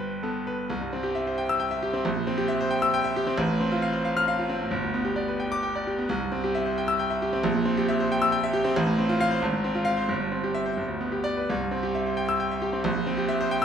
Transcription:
0.00 0.65 G1 medium
0.00 0.65 G2 medium
0.00 0.47 B4 medium
0.00 0.72 C5 medium
0.00 0.73 G5 loud
0.23 0.61 B3 medium
0.23 0.46 A4 medium
0.47 0.70 B4 medium
0.70 2.01 C2 medium
0.81 0.99 G2 medium
0.93 1.11 C4 medium
1.03 1.22 G4 medium
1.15 1.33 E5 medium
1.27 1.45 C5 medium
1.38 1.56 G5 medium
1.49 1.67 E6 loud
1.60 1.78 G5 medium
1.71 1.89 E5 medium
1.83 2.00 G4 medium
1.93 2.05 C4 medium
2.05 3.33 A#1 loud
2.16 2.34 A#2 medium
2.27 2.45 C4 medium
2.38 2.55 G4 medium
2.48 2.66 E5 medium
2.61 2.78 C5 loud
2.71 2.88 G5 loud
2.82 3.00 E6 loud
2.94 3.11 G5 loud
3.04 3.22 E5 loud
3.16 3.34 G4 loud
3.27 3.38 C4 loud
3.38 4.67 A1 loud
3.49 3.66 A2 medium
3.60 3.78 C4 medium
3.72 3.89 F4 medium
3.82 4.00 F5 loud
3.93 4.11 C5 medium
4.05 4.22 F5 medium
4.17 4.34 F6 loud
4.28 4.45 F5 loud
4.39 4.56 F4 medium
4.49 4.67 C4 medium
4.60 4.71 A2 medium
4.71 6.05 G1 loud
4.83 5.01 D2 medium
4.94 5.12 B3 medium
5.05 5.24 G4 medium
5.16 5.35 D5 medium
5.28 5.47 B4 medium
5.40 5.58 G5 medium
5.52 5.70 D6 loud
5.63 5.81 G5 medium
5.75 5.93 D5 medium
5.87 6.05 G4 medium
5.98 6.09 B3 medium
6.09 7.40 C2 loud
6.20 6.39 G2 medium
6.32 6.50 C4 medium
6.44 6.62 G4 medium
6.55 6.73 E5 medium
6.66 6.84 C5 medium
6.78 6.95 G5 medium
6.88 7.06 E6 loud
6.99 7.17 G5 medium
7.10 7.28 E5 medium
7.22 7.40 G4 medium
7.33 7.44 C4 medium
7.44 8.72 A#1 loud
7.54 7.72 A#2 medium
7.65 7.83 C4 medium
7.77 7.95 G4 medium
7.88 8.06 E5 loud
8.00 8.17 C5 medium
8.12 8.28 G5 loud
8.22 8.39 E6 loud
8.32 8.49 G5 loud
8.44 8.61 E5 loud
8.53 8.71 G4 loud
8.64 8.76 C4 loud
8.76 9.41 A1 loud
8.86 9.04 A2 medium
8.98 9.16 C4 medium
9.09 9.27 F4 loud
9.21 9.38 F5 loud
9.31 9.42 C5 loud
9.42 10.09 G#1 loud
9.53 9.71 G#2 medium
9.64 9.83 C4 medium
9.75 9.94 F4 medium
9.85 10.05 F5 loud
9.97 10.10 C5 medium
10.09 10.76 G1 loud
10.20 10.40 G2 medium
10.32 10.52 C4 medium
10.44 10.63 G4 medium
10.55 10.74 E5 loud
10.66 10.79 C5 medium
10.77 11.47 G1 medium
10.88 11.09 D2 medium
11.01 11.21 B3 medium
11.12 11.33 G4 medium
11.24 11.44 D5 loud
11.37 11.50 B4 medium
11.50 12.82 C2 loud
11.61 11.80 G2 medium
11.71 11.91 C4 medium
11.83 12.02 G4 medium
11.95 12.14 E5 medium
12.06 12.25 C5 medium
12.17 12.36 G5 medium
12.29 12.47 E6 loud
12.40 12.59 G5 medium
12.51 12.70 E5 medium
12.62 12.81 G4 medium
12.73 12.85 C4 medium
12.84 13.64 A#1 loud
12.95 13.14 A#2 medium
13.06 13.25 C4 medium
13.17 13.36 G4 medium
13.28 13.47 E5 loud
13.40 13.58 C5 loud
13.51 13.64 G5 loud

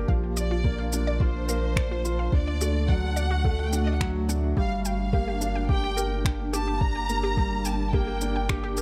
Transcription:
0.00 0.11 G3 medium
0.00 0.11 A#3 loud
0.00 2.29 A#3 medium
0.00 0.11 D4 medium
0.00 2.29 D4 medium
0.00 0.10 G4 loud
0.00 0.10 A#4 medium
0.08 2.30 A#1 medium
0.08 0.35 F3 medium
0.08 2.31 F4 medium
0.08 0.14 F5 medium
0.08 kick loud
0.37 0.50 D5 loud
0.37 0.89 D5 medium
0.37 shaker medium
0.51 0.64 F4 medium
0.64 0.91 A#3 medium
0.64 kick loud
0.79 0.84 F5 medium
0.93 1.09 D4 medium
0.93 1.19 D5 medium
0.93 shaker medium
1.07 1.20 D5 loud
1.20 1.34 F4 medium
1.20 1.47 F4 medium
1.20 2.34 C5 loud
1.20 kick loud
1.48 1.65 A#4 medium
1.48 1.54 F5 medium
1.48 shaker medium
1.76 1.90 D5 loud
1.76 finger snap medium
1.76 kick loud
1.91 2.04 F4 medium
2.05 2.31 F4 medium
2.05 shaker medium
2.19 2.24 F5 medium
2.32 4.54 D2 medium
2.32 4.55 A3 medium
2.32 8.81 D4 medium
2.32 2.60 D4 medium
2.32 4.55 F#4 loud
2.32 2.90 D5 loud
2.32 kick loud
2.48 2.61 D5 medium
2.61 2.88 A3 medium
2.61 2.74 F#4 medium
2.61 shaker medium
2.88 3.16 F#3 medium
2.88 2.94 F#5 medium
2.88 3.65 F#5 loud
2.88 kick loud
3.16 3.30 D5 loud
3.16 shaker medium
3.31 3.44 F#4 medium
3.45 3.72 A3 loud
3.45 kick loud
3.59 3.64 F#5 medium
3.66 3.75 G5 medium
3.73 4.00 D4 medium
3.73 3.83 F#5 medium
3.73 shaker medium
3.85 4.00 D5 medium
3.85 3.93 D#5 medium
3.93 4.02 F#5 medium
4.00 4.27 F#3 loud
4.00 4.15 F#4 medium
4.00 finger snap medium
4.00 kick loud
4.29 4.56 D4 medium
4.29 4.35 F#5 medium
4.29 shaker medium
4.57 8.81 G1 medium
4.57 4.84 G3 medium
4.57 8.81 A#3 medium
4.57 4.71 G4 medium
4.57 8.81 G4 medium
4.57 4.84 F5 loud
4.57 kick loud
4.85 5.66 F5 loud
4.85 4.91 G5 medium
4.85 shaker medium
5.13 5.40 A#3 medium
5.13 5.27 G4 medium
5.13 kick loud
5.28 5.41 G4 medium
5.41 5.57 D4 medium
5.41 shaker medium
5.55 5.61 G5 medium
5.69 5.96 G4 medium
5.69 6.26 G5 loud
5.69 kick loud
5.84 5.96 G4 medium
5.97 6.11 G4 medium
5.97 6.13 A#4 medium
5.97 shaker medium
6.25 6.31 G5 medium
6.25 finger snap medium
6.25 kick loud
6.53 6.80 G4 medium
6.53 6.66 G4 loud
6.53 6.80 A5 loud
6.53 shaker medium
6.68 6.81 G4 medium
6.81 7.08 D4 medium
6.81 7.66 A#5 loud
6.81 kick loud
6.95 7.01 G5 medium
7.09 7.36 A#3 medium
7.09 shaker medium
7.23 7.36 G4 loud
7.37 7.64 G3 medium
7.37 7.51 G4 medium
7.37 kick loud
7.65 7.71 G5 medium
7.65 7.93 A5 loud
7.65 shaker medium
7.92 8.20 A#3 loud
7.92 8.06 G4 loud
7.92 8.77 G5 loud
7.92 kick loud
8.07 8.21 G4 medium
8.21 8.49 D4 medium
8.21 shaker medium
8.36 8.41 G5 medium
8.49 8.76 G4 loud
8.49 finger snap medium
8.49 kick loud
8.64 8.77 G4 loud
8.77 8.81 G4 medium
8.77 8.81 A#4 medium
8.77 shaker medium

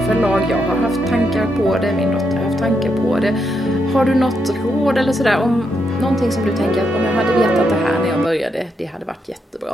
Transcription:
0.00 1.62 B1 medium
0.00 0.72 B3 soft
0.00 1.62 B3 soft
0.00 0.73 E4 medium
0.00 1.65 F#4 soft
0.00 1.62 D5 soft
0.00 0.67 E5 medium
0.07 0.58 F#3 soft
0.40 0.91 D4 soft
0.71 1.22 B3 soft
0.71 1.05 D4 medium
0.71 1.62 B4 medium
1.03 1.54 F#2 soft
1.03 1.35 E4 medium
1.34 1.66 B3 soft
1.34 1.66 D4 medium
1.65 3.62 F#2 medium
1.65 5.69 A3 medium
1.65 2.64 C#4 medium
1.65 5.65 F#4 soft
1.65 5.69 A4 soft
1.65 1.96 E5 medium
1.97 2.50 F#3 soft
1.97 2.59 D5 medium
2.31 2.84 C#3 soft
2.63 3.64 A3 medium
2.63 3.17 A3 soft
2.63 3.61 C#5 medium
2.97 3.51 C#3 soft
3.31 3.86 A3 soft
3.65 5.65 F#2 soft
3.65 5.15 C#4 medium
3.65 5.31 A4 medium
4.02 4.55 F#3 soft
4.34 4.88 C#4 soft
4.69 5.23 A3 soft
5.03 5.57 C#3 soft
5.37 5.70 A3 soft
5.68 7.61 F#2 soft
5.68 8.26 E3 medium
5.68 6.69 C#4 medium
5.68 7.61 C#4 soft
5.68 8.26 E4 soft
5.68 7.61 C#5 soft
6.04 6.55 F#3 soft
6.36 6.88 A3 soft
6.66 7.66 F#4 medium
6.66 7.19 F#4 soft
6.66 7.27 A4 medium
7.01 7.51 E4 soft
7.30 7.64 A3 soft
7.30 7.46 B4 medium
7.49 7.63 C#5 medium
7.63 8.26 G2 medium
7.63 8.26 D4 soft
7.63 7.99 E4 medium
7.63 8.26 B4 medium
7.63 8.26 E5 soft
7.97 8.26 B3 soft
7.97 8.26 D4 medium

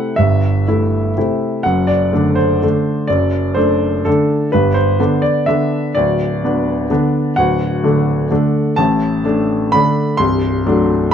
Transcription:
0.00 0.14 C3 soft
0.00 0.14 A3 soft
0.00 0.14 E4 soft
0.00 0.17 F#5 medium
0.16 0.66 G1 soft
0.16 0.65 G2 soft
0.16 1.64 E5 medium
0.68 1.13 A3 soft
0.68 1.13 E4 soft
1.17 1.62 C3 soft
1.17 1.62 A3 soft
1.17 1.62 E4 soft
1.63 2.12 F#1 soft
1.63 2.12 F#2 soft
1.63 1.88 F#5 medium
1.87 2.38 D5 medium
2.13 2.59 D3 soft
2.13 2.59 A3 soft
2.13 2.59 D4 soft
2.35 3.09 C5 soft
2.63 3.06 D3 soft
2.63 3.06 A3 soft
2.63 3.07 D4 soft
3.07 3.55 F#1 soft
3.07 3.55 F#2 soft
3.07 3.56 D5 medium
3.54 4.03 A3 soft
3.54 4.03 D4 soft
3.54 4.06 C5 medium
4.05 4.49 D3 soft
4.05 4.49 A3 soft
4.05 4.49 D4 soft
4.05 4.52 A4 medium
4.52 4.98 G1 soft
4.52 4.98 G2 soft
4.52 4.75 B4 medium
4.74 5.23 C5 medium
4.99 5.44 D3 soft
4.99 5.44 B3 soft
4.99 5.45 D4 soft
5.22 5.47 D5 medium
5.46 5.92 D3 soft
5.46 5.92 B3 soft
5.46 5.92 D4 soft
5.46 5.95 E5 medium
5.95 6.41 D1 soft
5.95 6.41 D2 soft
5.95 7.36 D5 medium
6.44 6.87 B3 soft
6.44 6.87 D4 soft
6.90 7.33 D3 soft
6.90 7.33 B3 soft
6.90 7.33 D4 soft
7.36 7.82 D1 soft
7.36 7.82 D2 soft
7.36 8.77 F#5 medium
7.84 8.27 D3 soft
7.84 8.27 A3 soft
7.84 8.27 D4 soft
8.31 8.74 D3 soft
8.31 8.74 A3 soft
8.31 8.74 D4 soft
8.76 9.23 A1 soft
8.76 9.23 A2 soft
8.76 9.72 A5 medium
9.24 9.68 A3 soft
9.24 9.69 D4 soft
9.72 10.15 D3 soft
9.72 10.15 A3 soft
9.72 10.15 D4 soft
9.72 10.18 B5 medium
10.17 10.63 C1 soft
10.17 10.63 C2 soft
10.17 11.11 C6 medium
10.66 11.09 F#3 soft
10.66 11.09 A3 soft
10.66 11.09 D4 soft

